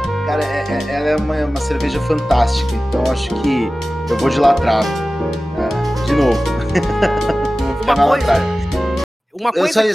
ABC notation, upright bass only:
X:1
M:3/4
L:1/8
Q:"Swing" 1/4=159
K:Ebmix
V:1 name="Upright bass" clef=bass
G,,,6 | C,,4 B,,,2 | C,,4- C,, D,, | E,,4- E,, z |
E,,4- E,, D,, | B,,,4- B,,, =E,, | A,,,6 | [K:Ebdor] E,,2 F,,2 D,,2 |]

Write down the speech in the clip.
Cara, é, é, ela é uma, uma cerveja fantástica. Então, acho que eu vou de Latrap. Né? De novo. vou ficar uma na coisa, Latrap. Uma coisa eu só, que...